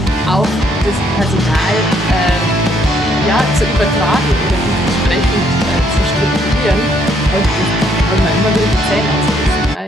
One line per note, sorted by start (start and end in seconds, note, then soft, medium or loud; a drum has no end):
0.06 0.23 D2 medium
0.06 0.24 D3 loud
0.06 0.24 A3 loud
0.06 0.25 D4 medium
0.06 kick loud
0.06 open hi-hat medium
0.25 0.42 D2 medium
0.25 0.42 D3 medium
0.25 0.42 A3 medium
0.43 0.60 D2 medium
0.43 0.60 D3 medium
0.43 0.60 A3 medium
0.43 snare loud
0.43 open hi-hat medium
0.61 0.78 F#2 medium
0.61 0.79 D3 medium
0.61 0.79 A3 loud
0.61 0.80 D4 loud
0.61 kick medium
0.80 0.97 E1 medium
0.80 0.97 E2 medium
0.80 0.98 B2 loud
0.80 0.98 E3 loud
0.80 kick loud
0.80 open hi-hat medium
0.98 1.16 E1 medium
0.98 1.16 E2 medium
0.98 1.17 B2 loud
0.98 1.17 E3 loud
1.18 1.34 E1 medium
1.18 1.34 E2 medium
1.18 1.35 B2 medium
1.18 snare medium
1.36 1.53 B1 medium
1.36 1.53 E2 medium
1.36 1.53 B2 medium
1.36 snare medium
1.54 1.70 A1 loud
1.54 1.70 A2 loud
1.54 1.71 E3 medium
1.54 1.72 A3 loud
1.54 kick loud
1.54 crash loud
1.71 1.89 A1 medium
1.71 1.89 A2 medium
1.71 1.90 E3 medium
1.71 1.91 A3 loud
1.90 2.07 A1 medium
1.90 2.08 A2 medium
1.90 2.08 E3 medium
1.90 2.10 A3 medium
1.90 snare loud
1.90 open hi-hat medium
2.09 2.25 A1 medium
2.09 2.26 A2 medium
2.09 2.27 E3 medium
2.09 2.29 A3 medium
2.09 2.27 C#4 medium
2.09 2.28 C#5 medium
2.09 kick medium
2.27 2.44 A1 medium
2.27 2.46 A2 loud
2.27 2.47 E3 loud
2.27 2.48 A3 loud
2.27 2.46 E4 medium
2.27 2.46 E5 loud
2.27 kick loud
2.27 open hi-hat medium
2.47 2.62 A1 loud
2.47 2.63 A2 medium
2.47 2.64 E3 medium
2.47 2.65 A3 loud
2.47 2.82 E4 medium
2.47 2.85 E5 loud
2.65 2.81 A1 medium
2.65 2.83 A2 medium
2.65 2.83 E3 medium
2.65 2.84 A3 loud
2.65 snare loud
2.65 open hi-hat medium
2.84 2.99 D2 loud
2.84 3.00 D3 medium
2.84 3.01 A3 loud
2.84 3.01 D4 loud
2.84 3.19 F#4 medium
2.84 3.19 F#5 loud
2.84 kick loud
2.84 crash loud
3.01 3.18 D2 loud
3.01 3.18 D3 loud
3.01 3.21 A3 loud
3.01 3.20 D4 loud
3.19 3.36 D2 medium
3.19 3.38 D3 medium
3.19 3.39 A3 medium
3.19 3.39 D4 medium
3.19 3.56 E4 medium
3.19 3.60 E5 loud
3.38 3.69 D2 loud
3.38 3.55 D3 medium
3.38 3.56 A3 medium
3.38 3.56 D4 loud
3.38 snare loud
3.38 open hi-hat medium
3.56 3.74 D3 medium
3.56 3.75 A3 medium
3.56 3.75 D4 loud
3.56 4.09 D4 medium
3.56 4.09 D5 medium
3.56 kick medium
3.75 3.92 D2 medium
3.75 3.92 D3 loud
3.75 3.94 A3 loud
3.75 3.93 D4 loud
3.75 kick loud
3.75 open hi-hat medium
3.93 4.09 D2 loud
3.93 4.11 D3 medium
3.93 4.12 A3 medium
3.93 4.13 D4 loud
4.12 4.28 D2 medium
4.12 4.29 D3 medium
4.12 4.31 A3 medium
4.12 4.30 D4 medium
4.12 snare loud
4.12 open hi-hat medium
4.30 4.47 E2 loud
4.30 4.48 D3 medium
4.30 4.50 A3 loud
4.30 4.49 D4 medium
4.30 kick medium
4.49 4.65 F1 loud
4.49 4.66 F2 loud
4.49 4.67 C3 loud
4.49 4.67 F3 loud
4.49 kick loud
4.49 open hi-hat medium
4.67 4.83 F1 medium
4.67 4.84 F2 medium
4.67 4.85 C3 medium
4.67 4.85 F3 loud
4.85 5.02 F1 medium
4.85 5.03 F2 medium
4.85 5.04 C3 medium
4.85 5.04 F3 medium
4.85 snare loud
4.85 open hi-hat medium
5.04 5.21 F1 medium
5.04 5.21 F2 medium
5.04 5.21 C3 loud
5.04 5.23 F3 loud
5.04 5.23 C4 medium
5.04 5.25 C5 medium
5.04 kick medium
5.22 5.39 F1 medium
5.22 5.39 F2 loud
5.22 5.40 C3 loud
5.22 5.40 F3 loud
5.22 5.41 F4 medium
5.22 5.41 F5 loud
5.22 kick loud
5.22 open hi-hat medium
5.40 5.57 F1 medium
5.40 5.58 F2 medium
5.40 5.58 C3 medium
5.40 5.59 F3 loud
5.40 5.76 F4 medium
5.40 5.77 F5 medium
5.59 5.76 F1 loud
5.59 5.76 F2 loud
5.59 5.78 C3 loud
5.59 5.78 F3 loud
5.59 snare loud
5.59 open hi-hat medium
5.77 5.94 C2 loud
5.77 5.96 F2 medium
5.77 5.95 C3 medium
5.77 5.96 F3 medium
5.77 6.12 E4 medium
5.77 6.12 E5 loud
5.77 kick medium
5.96 6.13 D2 loud
5.96 6.13 D3 medium
5.96 6.14 A3 loud
5.96 6.14 D4 loud
5.96 kick loud
5.96 open hi-hat medium
6.14 6.31 D2 medium
6.14 6.31 D3 medium
6.14 6.32 A3 medium
6.14 6.50 D4 medium
6.14 6.32 D4 loud
6.14 6.49 D5 loud
6.32 6.65 D2 medium
6.32 6.48 D3 medium
6.32 6.50 A3 medium
6.32 6.50 D4 medium
6.32 snare loud
6.32 open hi-hat medium
6.50 6.68 D3 loud
6.50 6.70 A3 loud
6.50 6.69 D4 loud
6.50 7.04 D4 medium
6.50 7.03 D5 medium
6.50 kick medium
6.69 6.86 D2 medium
6.69 6.86 D3 loud
6.69 6.88 A3 loud
6.69 6.88 D4 loud
6.69 kick loud
6.69 open hi-hat medium
6.88 7.05 D2 medium
6.88 7.05 D3 medium
6.88 7.07 A3 medium
6.88 7.06 D4 loud
7.06 7.23 D2 loud
7.06 7.24 D3 medium
7.06 7.25 A3 medium
7.06 7.25 D4 medium
7.06 snare loud
7.06 open hi-hat medium
7.25 7.41 D2 medium
7.25 7.43 D3 medium
7.25 7.44 A3 medium
7.25 7.44 D4 loud
7.25 kick medium
7.44 7.60 A1 medium
7.44 7.61 A2 loud
7.44 7.61 E3 loud
7.44 7.63 A3 loud
7.44 kick loud
7.44 crash loud
7.62 7.78 A1 medium
7.62 7.79 A2 medium
7.62 7.81 E3 medium
7.62 7.82 A3 loud
7.80 7.97 A1 loud
7.80 7.97 A2 medium
7.80 7.98 E3 medium
7.80 8.00 A3 medium
7.80 snare loud
7.80 open hi-hat medium
7.99 8.15 A1 medium
7.99 8.16 A2 loud
7.99 8.17 E3 medium
7.99 8.19 A3 loud
7.99 8.17 C#4 medium
7.99 8.17 C#5 medium
7.99 kick medium
8.18 8.33 A1 medium
8.18 8.35 A2 loud
8.18 8.35 E3 loud
8.18 8.37 A3 loud
8.18 8.34 E4 medium
8.18 8.34 E5 medium
8.18 kick loud
8.18 open hi-hat medium
8.35 8.52 A1 loud
8.35 8.54 A2 medium
8.35 8.55 E3 medium
8.35 8.56 A3 loud
8.35 8.70 E4 medium
8.35 8.73 E5 loud
8.54 8.70 A1 loud
8.54 8.72 A2 medium
8.54 8.73 E3 medium
8.54 8.73 A3 loud
8.54 snare loud
8.54 open hi-hat medium
8.72 8.88 D2 loud
8.72 8.90 D3 medium
8.72 8.91 A3 loud
8.72 8.91 D4 loud
8.72 8.90 F#4 medium
8.72 8.90 F#5 medium
8.72 kick loud
8.72 crash loud
8.91 9.07 D2 medium
8.91 9.08 D3 loud
8.91 9.09 A3 medium
8.91 9.09 D4 loud
9.09 9.25 D2 medium
9.09 9.26 D3 medium
9.09 9.27 A3 medium
9.09 9.27 D4 loud
9.27 9.58 D2 medium
9.27 9.43 D3 medium
9.27 9.45 A3 medium
9.27 9.45 D4 loud
9.27 snare loud
9.27 open hi-hat medium
9.44 9.62 D3 loud
9.44 9.63 A3 loud
9.44 9.63 D4 medium
9.44 9.64 F#4 medium
9.44 kick medium
9.49 9.67 F#5 medium
9.63 9.77 D2 loud
9.63 9.77 D3 loud
9.63 9.77 A3 loud
9.63 9.77 D4 loud
9.63 9.77 A4 medium
9.63 9.77 A5 medium
9.63 kick loud
9.63 open hi-hat medium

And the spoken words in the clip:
auf das Personal ähm, ja zu übertragen oder dies entsprechend äh, zu strukturieren. Und das, da habe ich mir immer wieder die Zähne ausbissen. Ja.